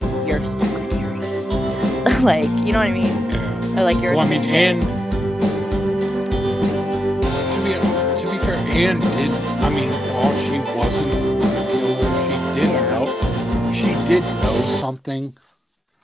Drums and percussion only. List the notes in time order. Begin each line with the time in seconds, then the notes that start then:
0.01 kick, open hi-hat, tambourine
0.31 kick, open hi-hat, tambourine
0.61 snare, open hi-hat, tambourine
0.92 kick, open hi-hat, tambourine
1.22 open hi-hat, tambourine
1.52 kick, open hi-hat, tambourine
1.68 snare
1.82 snare, open hi-hat, tambourine
2.12 kick, open hi-hat
2.42 open hi-hat, tambourine
2.72 kick, open hi-hat, tambourine
3.02 snare, open hi-hat, tambourine
3.32 kick, open hi-hat, tambourine
3.62 open hi-hat, tambourine
3.92 kick, open hi-hat, tambourine
4.22 snare, open hi-hat, tambourine
4.52 open hi-hat
4.81 kick, open hi-hat, tambourine
5.12 kick, open hi-hat, tambourine
5.41 snare, open hi-hat, tambourine
5.71 kick, open hi-hat, tambourine
6.01 open hi-hat, tambourine
6.31 kick, open hi-hat, tambourine
6.48 snare
6.61 snare, open hi-hat, tambourine
6.92 open hi-hat, tambourine
7.22 kick, crash
7.82 snare, open hi-hat, tambourine
8.42 kick, open hi-hat
8.73 kick
9.02 snare, open hi-hat, tambourine
9.62 kick, open hi-hat
10.23 snare, open hi-hat, tambourine
10.82 kick, open hi-hat
11.12 kick
11.42 snare, open hi-hat, tambourine
12.02 kick, crash
12.62 snare, open hi-hat, tambourine
13.22 kick, open hi-hat
13.52 kick
13.82 snare, open hi-hat, tambourine
14.43 kick, open hi-hat